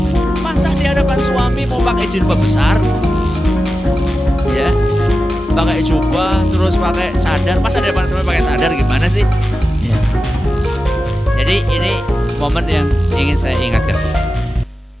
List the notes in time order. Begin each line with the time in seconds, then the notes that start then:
Already playing: C#2 F#3 D#4
0.04 F#3 A#3 C#4, closed hi-hat
0.13 A#3 F4, kick, closed hi-hat, short guiro
0.25 F#3 A#3 C4
0.35 cross-stick, closed hi-hat, short guiro
0.47 closed hi-hat
0.55 D#2 F#3 A#3 C#4 D#4, kick, closed hi-hat, long guiro
0.63 C#4
0.68 C#4, cross-stick
0.77 C#4, closed hi-hat, short guiro
0.86 C#4, closed hi-hat
0.93 F#3 C#4
0.97 A#3 C#4 D#4, kick, closed hi-hat
1.09 cross-stick
1.17 C4 G#4, closed hi-hat, short guiro
1.28 F#3 A#3 F4, closed hi-hat
1.38 A#1, kick, cross-stick, closed hi-hat, long guiro
1.59 A#1, closed hi-hat
1.69 F#3 A#3 D#4, closed hi-hat
1.78 A#3 F4, kick, closed hi-hat, short guiro
1.90 F#3 A#3 F4
2.00 cross-stick, closed hi-hat, short guiro
2.12 closed hi-hat
2.20 G#1 F#3 G#3 C4 D#4, kick, closed hi-hat, long guiro
2.28 D#4, cross-stick
2.35 D#4
2.42 D#4, closed hi-hat, short guiro
2.51 D#4, closed hi-hat
2.58 G#3 D#4
2.62 C4 D#4, kick, closed hi-hat
2.74 cross-stick
2.82 A#3 F#4, closed hi-hat, short guiro
2.93 G#3 C4 D#4, closed hi-hat
3.02 D#2 G#3 F4, kick, cross-stick, closed hi-hat, long guiro
3.24 D#2, closed hi-hat
3.34 G#3 C4 D#4, cross-stick, closed hi-hat
3.44 F#3 D#4, kick, closed hi-hat, short guiro
3.55 G#3 C4 D#4
3.66 cross-stick, closed hi-hat, short guiro
3.77 closed hi-hat
3.84 C#2 G#3 C#4 F4, kick, closed hi-hat, long guiro
3.93 C#4
3.97 C#4, cross-stick
4.06 C#4, closed hi-hat, short guiro
4.15 C#4, closed hi-hat
4.22 G#3 C#4
4.27 C#4 F4, kick, closed hi-hat
4.39 cross-stick
4.45 C4 G#4, closed hi-hat, short guiro
4.53 G#4
4.57 G#3 C#4 F4 G#4, closed hi-hat
4.68 G#1 G#4, kick, cross-stick, closed hi-hat, long guiro
4.75 G#4
4.83 G#4
4.89 G#1 G#4, closed hi-hat
4.97 G#3 C#4 F4, closed hi-hat
5.08 G#3 F4, kick, closed hi-hat, short guiro
5.18 G#3 C#4 F4
5.30 cross-stick, closed hi-hat, short guiro
5.41 closed hi-hat
5.48 A#1 G#3 A#3 C#4 D#4 F4, kick, closed hi-hat, long guiro
5.56 D#4
5.61 D#4, cross-stick
5.71 D#4, closed hi-hat, short guiro
5.79 D#4, closed hi-hat
5.87 A#3 D#4
5.91 C#4 D#4 F4, kick, closed hi-hat
6.02 cross-stick
6.11 C#4 F4, closed hi-hat, short guiro
6.22 A#3 C#4 G#4, closed hi-hat
6.31 F2 G#3 D#4, kick, cross-stick, closed hi-hat, long guiro
6.53 F2, closed hi-hat
6.63 A#3 C#4 F4, closed hi-hat
6.72 G#3 F4, kick, closed hi-hat, short guiro
6.83 A#3 C#4 F4
6.94 cross-stick, closed hi-hat, short guiro
7.05 closed hi-hat
7.13 F#1 A#3 C#4 F4 F#4, kick, closed hi-hat, long guiro
7.22 C#4
7.26 C#4, cross-stick
7.35 C#4, closed hi-hat, short guiro
7.43 C#4, closed hi-hat
7.51 A#3 C#4
7.55 C#4 F#4, kick, closed hi-hat
7.67 cross-stick
7.76 C4 G#4, closed hi-hat, short guiro
7.86 A#3 C#4 D#4, closed hi-hat
7.96 C#2, kick, cross-stick, closed hi-hat, long guiro
8.17 C#2, closed hi-hat
8.27 A#3 C#4 F#4, closed hi-hat
8.38 A#3 F#4, kick, closed hi-hat, short guiro
8.48 A#3 C#4 F#4
8.58 C4 F#4, cross-stick, closed hi-hat, short guiro
8.69 closed hi-hat
8.79 G#1 G#3 C4 D#4, kick, closed hi-hat, long guiro
8.90 cross-stick
9.00 closed hi-hat, short guiro
9.11 closed hi-hat
9.20 G#3 C4 F#4, kick, closed hi-hat
9.32 cross-stick
9.41 closed hi-hat, short guiro
9.51 G#3 C4 D#4, closed hi-hat
9.61 D#2, kick, cross-stick, closed hi-hat, long guiro
9.82 G#1, closed hi-hat
9.92 G#3 C4 D#4, cross-stick, closed hi-hat
10.03 A#1, kick, closed hi-hat, short guiro
10.13 G#3 C4 F#4
10.23 C2, snare, short guiro
10.34 floor tom
10.43 C#2 G#3 C#4 F4 G#4, kick, closed hi-hat, long guiro
10.64 A#4, cross-stick, closed hi-hat
10.74 G#3 C#4 F4, closed hi-hat
10.85 C5, kick, closed hi-hat, short guiro
10.96 G#3 C#4 F4
11.05 G#1, closed hi-hat, short guiro
11.16 closed hi-hat
11.26 G#1 C#5, kick, closed hi-hat, long guiro
11.45 G#3 C#4 F4, cross-stick, closed hi-hat, short guiro
11.58 closed hi-hat
11.67 C5, kick, closed hi-hat
11.78 G#3 C#4 F4
11.88 A#4, closed hi-hat, short guiro
11.99 closed hi-hat
12.08 A#1 A#3 D4 F4 G#4, kick, closed hi-hat, long guiro
12.29 cross-stick, closed hi-hat
12.39 A#3 D4 G#4, closed hi-hat
12.49 kick, closed hi-hat, short guiro
12.60 A#3 D4 F4
12.70 F2 G#4, closed hi-hat, short guiro
12.82 closed hi-hat
12.91 F2, kick, closed hi-hat, long guiro
13.10 A#3 D4 F4 A#4, cross-stick, closed hi-hat
13.23 closed hi-hat
13.32 kick, closed hi-hat
13.42 A#3 D4 F4
13.53 C5, closed hi-hat, short guiro
13.64 closed hi-hat
13.72 D#2 A#3 D#4 F#4 C#5, kick, closed hi-hat, long guiro
13.94 D#5, cross-stick, closed hi-hat
14.03 A#3 D#4 F#4, closed hi-hat
14.14 F5, kick, closed hi-hat, short guiro
14.24 A#3 D#4 F#4
14.34 A#1, closed hi-hat, short guiro
14.46 closed hi-hat
14.56 A#1, kick, closed hi-hat, long guiro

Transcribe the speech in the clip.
Masa di hadapan suami mau pakai jilbab besar? Ya, pakai jubah, terus pakai cadar. Masa di hadapan suami pakai cadar gimana sih? Ya. Jadi ini momen yang ingin saya ingatkan.